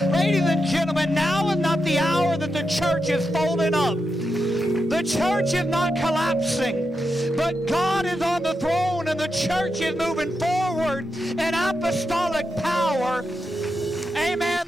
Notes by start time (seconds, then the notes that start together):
Already playing: C#5
0.00 D#3 F#3 C#4
0.07 C#4
0.12 D#3 F#3 C#4 D#5
0.20 D#3 F#3 C#4
0.29 D#3 F#3 C#4
0.40 D#3 F#3 C#4 F5
0.90 D#3 F#3 C#4 D#5
0.97 D#3 F#3 C#4 D#5
1.04 D#3 C#4 D#5
1.09 F#3 D#5
1.15 D#3 F#3 C#4 D#5
1.22 D#3 F#3 C#4 D#5
1.29 C#4
1.34 D#3 F#3 C#4 D#5
1.39 F4 D#5
1.44 D#3 F#3 C#4
1.49 D#3 C#4 D#5
1.54 F#3 D#5
1.60 D#3 F#3 C#4 D#5
1.67 D#3 C#4 D#5
1.72 F#3 C#4
1.78 D#3 F#3 C#4 D#5
1.88 D#3 F#3 C#4 C#5
1.97 D#3 F#3 C#4
2.12 G#2 B4
2.36 D#4
2.59 F3 D#5
2.82 D#3 C#5
3.05 F3 B4
3.28 D#4 A#4
3.51 F3 G#4
3.73 B2 F#4
3.96 D#4
4.19 A#3
4.31 G#4
4.42 G#3 A#4
4.53 G#4
4.64 A#3 F#4
4.89 D#4
5.12 A#3 D#5
5.23 B4
5.34 C#3 C#5
5.57 D#4
5.68 D#5
5.79 A#3 F5
6.03 G#3 D#5
6.25 A#3 C#5
6.37 D#5
6.49 D#4 B4
6.61 C#5
6.72 A#3 B4
6.95 C#3 A#4
7.02 A#4
7.10 A#4
7.17 E4 A#4
7.25 A#4
7.32 A#4
7.39 G#3 A#4
7.47 A#4
7.55 A#4
7.62 A#4
7.67 F#3 A#4
7.78 A#4
7.91 G#3 F4
8.15 E4
8.39 G#3 C#5
8.62 G#2 B4
8.86 F4
9.08 G#3 D#5
9.31 F#3 C#5
9.54 G#3 B4
9.66 G#4
9.78 F4 A#4
10.00 G#3 G#4
10.24 B2 F#4
10.47 D#4
10.70 A#3
10.93 G#3
11.16 A#3 F#4
11.38 D#4
11.60 A#3 D#5
11.83 A2 C#5
12.05 E4
12.17 D#5
12.28 G#3 E5
12.51 F#3 D#5
12.74 G#3 C#5
12.98 E4
13.22 G#3 F#4
13.46 G#2 G#4
13.53 G#4
13.60 G#4
13.67 G#4
13.71 F4 G#4
13.82 G#4
13.89 G#4
13.96 B3 G#4
14.04 G#4
14.12 G#4
14.20 A#3 G#4
14.27 G#4
14.33 G#4
14.45 B3 F4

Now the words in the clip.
Ladies and gentlemen, now is not the hour that the church is folding up. The church is not collapsing. But God is on the throne and the church is moving forward in apostolic power. Amen.